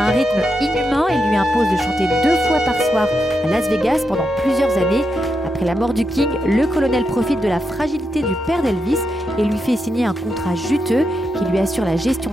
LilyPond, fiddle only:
\new Staff \with { instrumentName = "Fiddle" } { \time 12/8 \key fis \mixolydian \tempo 4. = 59 dis''8 fis''8 fis''8 a''4 fis''4. dis''4 dis''8 bis'8 | cis''2 r1 | r1. | }